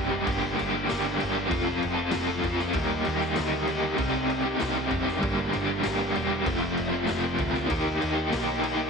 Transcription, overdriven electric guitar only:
Already playing: G3 C4
0.09 D#4 G4
0.13 C4
0.23 G2 D3 G3 A#3
0.27 D4 G4
0.54 G3 A#3 D4
0.59 G4
0.70 D4 G4
0.74 G3 A#3
0.85 G2 D3 G3 A#3 D4
0.89 G4
1.16 G3 A#3 D4
1.21 G4
1.32 A#3 D4 G4
1.37 G3
1.46 F3 C4 F4
1.51 A4
1.64 F4 A4
1.68 C4
1.94 C4 F4 A4
2.10 F3 C4 F4
2.15 A4
2.27 F4 A4
2.32 C4
2.41 F3 C4 F4
2.46 A4
2.57 F4 A4
2.61 C4
2.73 D#3 G3 A#3 D#4
2.78 G4
3.04 G3 A#3
3.08 D#4 G4
3.19 D#4 G4
3.24 A#3
3.34 D#3 G3 A#3
3.38 D#4 G4
3.67 G3 A#3 D#4
3.72 G4
3.80 D#4 G4
3.85 A#3
3.96 C3 G3 C4 D#4
4.02 G4
4.10 D#4 G4
4.14 C4
4.42 D#4 G4
4.47 C4
4.56 C3 G3 C4
4.61 D#4 G4
4.72 D#4 G4
4.78 C4
4.87 G3 C4 D#4
4.93 G4
5.03 C4 D#4 G4
5.18 G2 D3 G3 A#3 G4
5.22 D4
5.49 G3 A#3 D4
5.54 G4
5.64 A#3 D4 G4
5.69 G3
5.80 G2 D3 G3 A#3
5.84 D4 G4
6.12 G3 A#3 D4
6.16 G4
6.27 G3 A#3 D4 G4
6.42 F2 C3 F3 A3 C4
6.47 F4
6.59 A3 C4 F4
6.64 F3
6.89 A3 C4 F4
6.94 F3
7.05 F2 C3 F3 A3 C4
7.10 F4
7.20 A3 C4 F4
7.25 F3
7.35 F3 A3 C4
7.39 F4
7.50 A3 C4 F4
7.55 F3
7.66 D#3 A#3 D#4
7.70 G4
7.96 D#3 A#3 D#4
8.01 G4
8.13 D#4 G4
8.17 A#3
8.28 D#3 A#3 D#4
8.33 G4
8.59 D#3 A#3 D#4
8.65 G4
8.74 D#4 G4
8.78 A#3

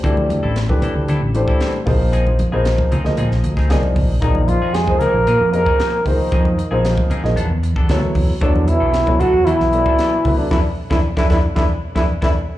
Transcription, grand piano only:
0.03 E3 A3 D4 G4 D5
0.68 E3 A3 D4 G4 B4
1.34 E3 A3 D4 G4 C5
1.86 F3 A#3 D#4 G#4 C5
2.52 F3 A#3 D#4 G#4 C5
3.04 F3 A#3 D#4 G#4 D#5
3.69 F3 A#3 D#4 G#4 D5 G#5
4.22 F3 A#3 D#4 G#4 D5
4.88 F3 A#3 D#4 G#4 C5
5.53 F3 A#3 D#4 G#4 D#5
6.06 F3 A#3 D#4 G#4 C5
6.71 F3 A#3 D#4 G#4 C5
7.24 F3 A#3 D#4 G#4 D#5
7.89 F#3 B3 E4 A4 C#5
8.41 F#3 B3 E4 A4 C#5
9.07 F#3 B3 E4 A4 C#5
9.73 F#3 B3 E4 A4 D5
10.24 F#3 B3 E4 A4 B4
10.51 D4 E4 A4
10.90 D4 E4 A4
11.17 D4 E4 A4
11.30 D4 E4 A4
11.57 D4 E4 A4
11.95 D4 E4 A4
12.22 D4 E4 A4

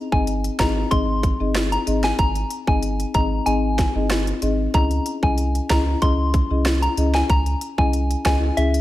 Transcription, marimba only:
0.13 C4 D#4 G#4 D#5
0.59 C4 D#4 G#4 D#5
0.91 C4 D#4 G#4 D#5
1.40 C4 D#4 G#4 D#5
1.87 C4 D#4 G#4 D#5
2.67 C4 D#4 G#4 D#5
3.14 C4 D#4 G#4 D#5
3.46 C4 D#4 G#4 D#5
3.95 C4 D#4 G#4 D#5
4.42 C4 D#4 G#4 D#5
4.74 C#4 E4 G#4 D#5
5.23 C#4 E4 G#4 D#5
5.70 C#4 E4 G#4 D#5
6.02 C#4 E4 G#4 D#5
6.50 C#4 E4 G#4 D#5
6.98 C#4 E4 G#4 D#5
7.78 C#4 E4 G#4 D#5
8.25 C#4 E4 G#4 D#5
8.57 C#4 E4 G#4 E5

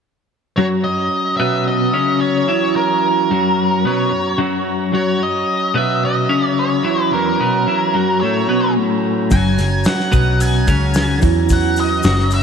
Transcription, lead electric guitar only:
0.56 C#5
0.84 D#5
1.37 E5
1.68 D#5
2.21 C#5
2.76 A#4
3.87 C#5
4.95 C#5
5.23 D#5
5.77 E5
6.05 D#5
6.49 C#5
6.59 C#5
7.13 A#4
8.21 C#5
9.32 G#5
9.87 F#5
10.42 G#5
11.53 F#5
11.80 D#5
12.34 E5

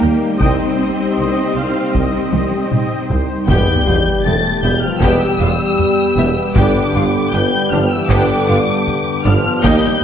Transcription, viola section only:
0.02 A#4 G5
0.40 D#5 G5
1.18 D#5
1.57 F5
1.95 D#5
2.33 D#5
2.72 D#5
3.11 C5
3.49 B3 G4
3.87 B3 G4
4.26 B3 G4
4.64 B3 G4
5.02 B3 G4
5.41 B3 G4
6.18 B3 G4
6.56 B3 D4
6.95 B3 D4
7.33 B3 D4
7.72 B3 D4
8.11 B3 D4
8.49 B3 D4
9.26 B3 D4
9.64 A#3 D#4

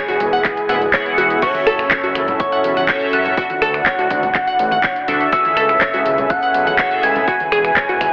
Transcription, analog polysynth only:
0.69 B3 E4 G#4 E5
0.93 B3 E4 G#4 F#5
1.42 C#4 F#4 A4 E5
2.89 C#4 F#4 A4 E5
3.37 D4 F#4 A4 E5
5.08 D4 F#4 A4 E5
5.33 C#4 G#4 A4
6.79 C#4 G#4 A4 E5
7.28 B3 E4 G#4 E5

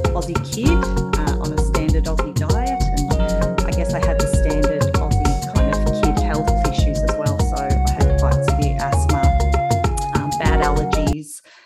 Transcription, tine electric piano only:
Already playing: C#3 C#4 F4 G#4
0.63 F#3 C#4 F#4
0.68 A#4
3.08 F3 F#3 C#4
3.13 G#4
3.20 A#4
5.53 G#3 D#4 F#4
5.58 C5
7.98 C#3 C#4 F4
8.03 B4
8.10 C#5
10.43 F#3 C#4 F#4
10.48 A#4

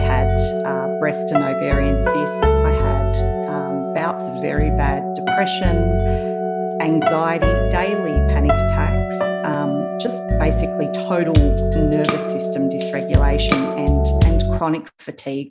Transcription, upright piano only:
Already playing: F#5
1.35 E5
1.71 C#5
2.06 B4
2.42 A4
5.27 F#5
7.02 F#5
7.06 E5
7.42 C#5
8.49 E5
9.21 D5

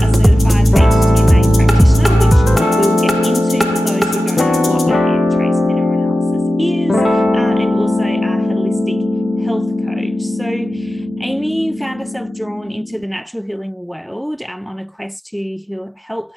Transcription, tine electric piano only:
Already playing: G3 A3 C4 E4 A4
0.73 G3 A3 C4
0.79 E4 A4
2.06 G4
2.21 A4
2.32 B4
2.47 C5
2.54 E3 A3 C4
2.60 F3 D4 A4
4.37 E3 B3 C4 D4 F#4
4.87 F3 A3 C4
4.93 D4 G4
6.90 G3 A3
6.97 C4 E4
7.05 A4

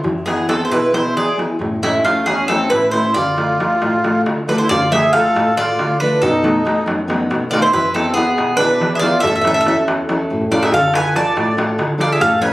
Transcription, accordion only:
0.26 B3
0.48 C4
0.67 E4
0.71 E4
0.95 E4
1.17 G#4
1.82 G#3
2.05 A3
2.28 C#4
2.50 C4
2.72 E4
2.94 E4
3.16 F4
4.50 D4
4.60 E4
4.71 F4
4.94 G#4
5.15 A4
5.59 F4
6.02 D4
6.24 D#4
7.51 F4
7.63 E4
7.72 E4
7.94 C4
8.14 B3
8.57 D4
8.96 F4 G#4
9.23 A4
10.53 F4
10.63 G#4
10.74 A4
10.95 B4
11.17 D5
12.01 F4
12.12 G#4
12.23 A4
12.43 B4

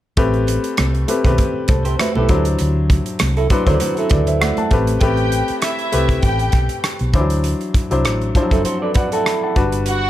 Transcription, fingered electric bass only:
0.18 A1
0.79 C2
1.25 B1
1.69 C2
2.17 B1
2.30 D2
2.61 D2
3.21 C2
3.67 D2
4.11 D2
4.72 A1
5.02 A1
5.50 muted fingered electric bass stroke
5.94 C2
6.24 A1
6.54 B1
7.01 B1
7.14 D2
7.75 muted fingered electric bass stroke
7.91 C2
8.06 A1
8.52 F#1
9.57 G1

